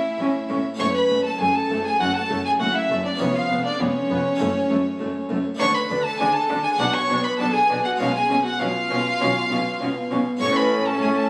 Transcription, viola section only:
0, 0, Header, 1, 2, 480
1, 0, Start_track
1, 0, Tempo, 601805
1, 632, Time_signature, 4, 2, 24, 8
1, 9009, End_track
2, 0, Start_track
2, 0, Title_t, "Viola section"
2, 0, Program_c, 0, 48
2, 156, Note_on_c, 0, 61, 75
2, 219, Note_off_c, 0, 61, 0
2, 393, Note_on_c, 0, 61, 68
2, 456, Note_off_c, 0, 61, 0
2, 635, Note_on_c, 0, 57, 72
2, 699, Note_off_c, 0, 57, 0
2, 879, Note_on_c, 0, 57, 59
2, 942, Note_off_c, 0, 57, 0
2, 1115, Note_on_c, 0, 57, 73
2, 1179, Note_off_c, 0, 57, 0
2, 1362, Note_on_c, 0, 57, 75
2, 1426, Note_off_c, 0, 57, 0
2, 1598, Note_on_c, 0, 57, 76
2, 1661, Note_off_c, 0, 57, 0
2, 1834, Note_on_c, 0, 57, 75
2, 1898, Note_off_c, 0, 57, 0
2, 2070, Note_on_c, 0, 57, 66
2, 2134, Note_off_c, 0, 57, 0
2, 2315, Note_on_c, 0, 57, 72
2, 2379, Note_off_c, 0, 57, 0
2, 2552, Note_on_c, 0, 59, 71
2, 2616, Note_off_c, 0, 59, 0
2, 2790, Note_on_c, 0, 59, 67
2, 2854, Note_off_c, 0, 59, 0
2, 3034, Note_on_c, 0, 59, 80
2, 3097, Note_off_c, 0, 59, 0
2, 3274, Note_on_c, 0, 59, 76
2, 3338, Note_off_c, 0, 59, 0
2, 3511, Note_on_c, 0, 57, 81
2, 3575, Note_off_c, 0, 57, 0
2, 3748, Note_on_c, 0, 57, 74
2, 3812, Note_off_c, 0, 57, 0
2, 3986, Note_on_c, 0, 57, 74
2, 4050, Note_off_c, 0, 57, 0
2, 4222, Note_on_c, 0, 57, 74
2, 4285, Note_off_c, 0, 57, 0
2, 4463, Note_on_c, 0, 62, 81
2, 4527, Note_off_c, 0, 62, 0
2, 4707, Note_on_c, 0, 62, 65
2, 4771, Note_off_c, 0, 62, 0
2, 4947, Note_on_c, 0, 62, 83
2, 5011, Note_off_c, 0, 62, 0
2, 5181, Note_on_c, 0, 62, 84
2, 5245, Note_off_c, 0, 62, 0
2, 5419, Note_on_c, 0, 62, 86
2, 5483, Note_off_c, 0, 62, 0
2, 5661, Note_on_c, 0, 62, 73
2, 5725, Note_off_c, 0, 62, 0
2, 5898, Note_on_c, 0, 62, 79
2, 5962, Note_off_c, 0, 62, 0
2, 6140, Note_on_c, 0, 62, 71
2, 6204, Note_off_c, 0, 62, 0
2, 6376, Note_on_c, 0, 61, 77
2, 6440, Note_off_c, 0, 61, 0
2, 6616, Note_on_c, 0, 61, 70
2, 6680, Note_off_c, 0, 61, 0
2, 6856, Note_on_c, 0, 61, 77
2, 6920, Note_off_c, 0, 61, 0
2, 7099, Note_on_c, 0, 61, 87
2, 7163, Note_off_c, 0, 61, 0
2, 7341, Note_on_c, 0, 61, 86
2, 7405, Note_off_c, 0, 61, 0
2, 7581, Note_on_c, 0, 61, 71
2, 7645, Note_off_c, 0, 61, 0
2, 7818, Note_on_c, 0, 61, 68
2, 7882, Note_off_c, 0, 61, 0
2, 8065, Note_on_c, 0, 61, 70
2, 8129, Note_off_c, 0, 61, 0
2, 8308, Note_on_c, 0, 61, 84
2, 9009, Note_off_c, 0, 61, 0
2, 9009, End_track
0, 0, End_of_file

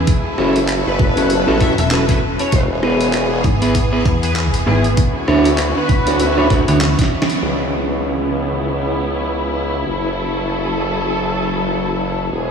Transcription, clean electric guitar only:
0, 0, Header, 1, 2, 480
1, 0, Start_track
1, 0, Tempo, 612245
1, 60, Time_signature, 4, 2, 24, 8
1, 9807, End_track
2, 0, Start_track
2, 0, Title_t, "Clean electric guitar"
2, 0, Program_c, 0, 27
2, 298, Note_on_c, 0, 61, 98
2, 299, Note_on_c, 0, 66, 89
2, 301, Note_on_c, 0, 69, 110
2, 302, Note_on_c, 0, 64, 86
2, 455, Note_off_c, 0, 66, 0
2, 455, Note_off_c, 0, 69, 0
2, 456, Note_off_c, 0, 61, 0
2, 456, Note_off_c, 0, 64, 0
2, 916, Note_on_c, 0, 61, 82
2, 919, Note_on_c, 0, 66, 75
2, 923, Note_on_c, 0, 69, 88
2, 926, Note_on_c, 0, 64, 73
2, 1043, Note_off_c, 0, 64, 0
2, 1043, Note_off_c, 0, 69, 0
2, 1044, Note_off_c, 0, 61, 0
2, 1044, Note_off_c, 0, 66, 0
2, 1153, Note_on_c, 0, 61, 99
2, 1156, Note_on_c, 0, 66, 87
2, 1159, Note_on_c, 0, 69, 111
2, 1161, Note_on_c, 0, 64, 91
2, 1243, Note_off_c, 0, 61, 0
2, 1243, Note_off_c, 0, 64, 0
2, 1243, Note_off_c, 0, 66, 0
2, 1243, Note_off_c, 0, 69, 0
2, 1256, Note_on_c, 0, 61, 95
2, 1257, Note_on_c, 0, 66, 86
2, 1259, Note_on_c, 0, 69, 108
2, 1260, Note_on_c, 0, 64, 88
2, 1360, Note_off_c, 0, 61, 0
2, 1360, Note_off_c, 0, 64, 0
2, 1360, Note_off_c, 0, 66, 0
2, 1360, Note_off_c, 0, 69, 0
2, 1495, Note_on_c, 0, 61, 86
2, 1499, Note_on_c, 0, 66, 79
2, 1502, Note_on_c, 0, 69, 98
2, 1505, Note_on_c, 0, 64, 79
2, 1604, Note_off_c, 0, 61, 0
2, 1604, Note_off_c, 0, 64, 0
2, 1605, Note_off_c, 0, 66, 0
2, 1605, Note_off_c, 0, 69, 0
2, 1636, Note_on_c, 0, 61, 91
2, 1636, Note_on_c, 0, 66, 80
2, 1637, Note_on_c, 0, 64, 80
2, 1637, Note_on_c, 0, 69, 100
2, 1711, Note_off_c, 0, 61, 0
2, 1711, Note_off_c, 0, 64, 0
2, 1711, Note_off_c, 0, 66, 0
2, 1711, Note_off_c, 0, 69, 0
2, 2216, Note_on_c, 0, 59, 77
2, 2220, Note_on_c, 0, 68, 75
2, 2222, Note_on_c, 0, 71, 92
2, 2224, Note_on_c, 0, 64, 72
2, 2804, Note_off_c, 0, 59, 0
2, 2805, Note_off_c, 0, 64, 0
2, 2805, Note_off_c, 0, 68, 0
2, 2805, Note_off_c, 0, 71, 0
2, 2837, Note_on_c, 0, 59, 100
2, 2838, Note_on_c, 0, 68, 96
2, 2838, Note_on_c, 0, 71, 113
2, 2840, Note_on_c, 0, 64, 94
2, 2963, Note_off_c, 0, 59, 0
2, 2963, Note_off_c, 0, 64, 0
2, 2963, Note_off_c, 0, 68, 0
2, 2963, Note_off_c, 0, 71, 0
2, 3077, Note_on_c, 0, 59, 91
2, 3077, Note_on_c, 0, 68, 85
2, 3078, Note_on_c, 0, 71, 103
2, 3079, Note_on_c, 0, 64, 85
2, 3152, Note_off_c, 0, 59, 0
2, 3152, Note_off_c, 0, 64, 0
2, 3152, Note_off_c, 0, 68, 0
2, 3152, Note_off_c, 0, 71, 0
2, 3654, Note_on_c, 0, 59, 91
2, 3658, Note_on_c, 0, 68, 80
2, 3662, Note_on_c, 0, 71, 96
2, 3666, Note_on_c, 0, 64, 83
2, 3814, Note_off_c, 0, 64, 0
2, 3814, Note_off_c, 0, 68, 0
2, 3814, Note_off_c, 0, 71, 0
2, 3815, Note_off_c, 0, 59, 0
2, 4137, Note_on_c, 0, 62, 96
2, 4139, Note_on_c, 0, 66, 89
2, 4139, Note_on_c, 0, 73, 109
2, 4140, Note_on_c, 0, 64, 89
2, 4295, Note_off_c, 0, 62, 0
2, 4295, Note_off_c, 0, 64, 0
2, 4295, Note_off_c, 0, 66, 0
2, 4295, Note_off_c, 0, 73, 0
2, 4756, Note_on_c, 0, 62, 84
2, 4758, Note_on_c, 0, 66, 73
2, 4759, Note_on_c, 0, 73, 89
2, 4760, Note_on_c, 0, 64, 77
2, 4883, Note_off_c, 0, 62, 0
2, 4883, Note_off_c, 0, 64, 0
2, 4883, Note_off_c, 0, 66, 0
2, 4883, Note_off_c, 0, 73, 0
2, 4995, Note_on_c, 0, 62, 97
2, 4997, Note_on_c, 0, 66, 88
2, 5000, Note_on_c, 0, 73, 106
2, 5003, Note_on_c, 0, 64, 89
2, 5078, Note_off_c, 0, 73, 0
2, 5079, Note_off_c, 0, 62, 0
2, 5079, Note_off_c, 0, 64, 0
2, 5079, Note_off_c, 0, 66, 0
2, 5095, Note_on_c, 0, 62, 90
2, 5099, Note_on_c, 0, 66, 82
2, 5102, Note_on_c, 0, 74, 97
2, 5105, Note_on_c, 0, 64, 84
2, 5200, Note_off_c, 0, 62, 0
2, 5200, Note_off_c, 0, 64, 0
2, 5200, Note_off_c, 0, 66, 0
2, 5200, Note_off_c, 0, 74, 0
2, 5235, Note_on_c, 0, 62, 94
2, 5238, Note_on_c, 0, 66, 88
2, 5240, Note_on_c, 0, 73, 104
2, 5243, Note_on_c, 0, 64, 83
2, 5312, Note_off_c, 0, 62, 0
2, 5312, Note_off_c, 0, 64, 0
2, 5312, Note_off_c, 0, 66, 0
2, 5312, Note_off_c, 0, 73, 0
2, 9807, End_track
0, 0, End_of_file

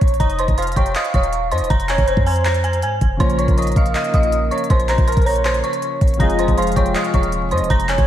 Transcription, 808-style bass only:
0, 0, Header, 1, 2, 480
1, 0, Start_track
1, 0, Key_signature, -5, "minor"
1, 0, Tempo, 375000
1, 257, Time_signature, 4, 2, 24, 8
1, 10319, End_track
2, 0, Start_track
2, 0, Title_t, "808-style bass"
2, 0, Program_c, 0, 38
2, 18, Note_on_c, 0, 34, 109
2, 248, Note_off_c, 0, 34, 0
2, 257, Note_on_c, 0, 29, 115
2, 602, Note_off_c, 0, 29, 0
2, 617, Note_on_c, 0, 29, 101
2, 962, Note_off_c, 0, 29, 0
2, 978, Note_on_c, 0, 29, 101
2, 1208, Note_off_c, 0, 29, 0
2, 1459, Note_on_c, 0, 27, 112
2, 1937, Note_on_c, 0, 41, 101
2, 1956, Note_off_c, 0, 27, 0
2, 2056, Note_on_c, 0, 27, 101
2, 2075, Note_off_c, 0, 41, 0
2, 2170, Note_off_c, 0, 27, 0
2, 2178, Note_on_c, 0, 29, 111
2, 2523, Note_off_c, 0, 29, 0
2, 2537, Note_on_c, 0, 29, 106
2, 2767, Note_off_c, 0, 29, 0
2, 2778, Note_on_c, 0, 41, 104
2, 3617, Note_on_c, 0, 44, 100
2, 3636, Note_off_c, 0, 41, 0
2, 3845, Note_off_c, 0, 44, 0
2, 3857, Note_on_c, 0, 29, 108
2, 4087, Note_off_c, 0, 29, 0
2, 4097, Note_on_c, 0, 34, 112
2, 4442, Note_off_c, 0, 34, 0
2, 4457, Note_on_c, 0, 34, 102
2, 4802, Note_off_c, 0, 34, 0
2, 4815, Note_on_c, 0, 34, 105
2, 5047, Note_off_c, 0, 34, 0
2, 5297, Note_on_c, 0, 34, 107
2, 5758, Note_off_c, 0, 34, 0
2, 6016, Note_on_c, 0, 34, 113
2, 6362, Note_off_c, 0, 34, 0
2, 6376, Note_on_c, 0, 34, 105
2, 6607, Note_off_c, 0, 34, 0
2, 6616, Note_on_c, 0, 34, 99
2, 7192, Note_off_c, 0, 34, 0
2, 7697, Note_on_c, 0, 34, 110
2, 7927, Note_off_c, 0, 34, 0
2, 7936, Note_on_c, 0, 29, 116
2, 8282, Note_off_c, 0, 29, 0
2, 8296, Note_on_c, 0, 29, 105
2, 8642, Note_off_c, 0, 29, 0
2, 8656, Note_on_c, 0, 29, 105
2, 8887, Note_off_c, 0, 29, 0
2, 9138, Note_on_c, 0, 27, 112
2, 9619, Note_on_c, 0, 41, 105
2, 9638, Note_off_c, 0, 27, 0
2, 9736, Note_on_c, 0, 27, 98
2, 9756, Note_off_c, 0, 41, 0
2, 9851, Note_off_c, 0, 27, 0
2, 9857, Note_on_c, 0, 29, 109
2, 10203, Note_off_c, 0, 29, 0
2, 10217, Note_on_c, 0, 29, 105
2, 10319, Note_off_c, 0, 29, 0
2, 10319, End_track
0, 0, End_of_file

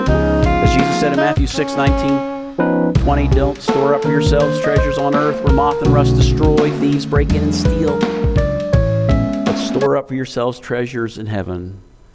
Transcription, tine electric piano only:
0, 0, Header, 1, 2, 480
1, 0, Start_track
1, 0, Tempo, 722892
1, 43, Time_signature, 4, 2, 24, 8
1, 6551, End_track
2, 0, Start_track
2, 0, Title_t, "Tine electric piano"
2, 0, Program_c, 0, 4
2, 43, Note_on_c, 0, 53, 67
2, 45, Note_on_c, 0, 59, 62
2, 48, Note_on_c, 0, 61, 64
2, 54, Note_on_c, 0, 63, 67
2, 56, Note_on_c, 0, 67, 66
2, 97, Note_on_c, 0, 68, 86
2, 103, Note_off_c, 0, 67, 0
2, 758, Note_off_c, 0, 53, 0
2, 759, Note_off_c, 0, 59, 0
2, 760, Note_off_c, 0, 61, 0
2, 764, Note_off_c, 0, 63, 0
2, 785, Note_off_c, 0, 68, 0
2, 1718, Note_on_c, 0, 53, 92
2, 1719, Note_on_c, 0, 59, 82
2, 1722, Note_on_c, 0, 61, 86
2, 1724, Note_on_c, 0, 63, 92
2, 1726, Note_on_c, 0, 71, 111
2, 1913, Note_off_c, 0, 53, 0
2, 1913, Note_off_c, 0, 59, 0
2, 1915, Note_off_c, 0, 61, 0
2, 1916, Note_off_c, 0, 63, 0
2, 1917, Note_off_c, 0, 71, 0
2, 2203, Note_on_c, 0, 67, 73
2, 2311, Note_off_c, 0, 67, 0
2, 2442, Note_on_c, 0, 69, 96
2, 2682, Note_on_c, 0, 51, 55
2, 2688, Note_on_c, 0, 58, 54
2, 2690, Note_off_c, 0, 69, 0
2, 2690, Note_on_c, 0, 62, 56
2, 2692, Note_on_c, 0, 70, 88
2, 2933, Note_on_c, 0, 72, 96
2, 2935, Note_off_c, 0, 70, 0
2, 3022, Note_off_c, 0, 51, 0
2, 3025, Note_off_c, 0, 58, 0
2, 3027, Note_off_c, 0, 62, 0
2, 3079, Note_off_c, 0, 72, 0
2, 3080, Note_on_c, 0, 75, 95
2, 3171, Note_off_c, 0, 75, 0
2, 3175, Note_on_c, 0, 72, 90
2, 3622, Note_off_c, 0, 72, 0
2, 3651, Note_on_c, 0, 70, 97
2, 3881, Note_on_c, 0, 50, 58
2, 3883, Note_on_c, 0, 57, 49
2, 3887, Note_on_c, 0, 61, 60
2, 3890, Note_on_c, 0, 66, 79
2, 3894, Note_off_c, 0, 70, 0
2, 4580, Note_off_c, 0, 66, 0
2, 4816, Note_off_c, 0, 50, 0
2, 4817, Note_off_c, 0, 57, 0
2, 4819, Note_off_c, 0, 61, 0
2, 4835, Note_on_c, 0, 54, 47
2, 4839, Note_on_c, 0, 56, 48
2, 4845, Note_on_c, 0, 62, 55
2, 5081, Note_on_c, 0, 71, 76
2, 5233, Note_on_c, 0, 70, 82
2, 5234, Note_off_c, 0, 71, 0
2, 5562, Note_on_c, 0, 74, 94
2, 5575, Note_off_c, 0, 70, 0
2, 5773, Note_off_c, 0, 54, 0
2, 5775, Note_off_c, 0, 56, 0
2, 5777, Note_off_c, 0, 62, 0
2, 5796, Note_on_c, 0, 73, 90
2, 5810, Note_off_c, 0, 74, 0
2, 6030, Note_on_c, 0, 56, 57
2, 6035, Note_on_c, 0, 76, 103
2, 6036, Note_on_c, 0, 59, 49
2, 6037, Note_on_c, 0, 61, 68
2, 6047, Note_off_c, 0, 73, 0
2, 6493, Note_off_c, 0, 76, 0
2, 6518, Note_on_c, 0, 73, 89
2, 6551, Note_off_c, 0, 56, 0
2, 6551, Note_off_c, 0, 59, 0
2, 6551, Note_off_c, 0, 61, 0
2, 6551, Note_off_c, 0, 73, 0
2, 6551, End_track
0, 0, End_of_file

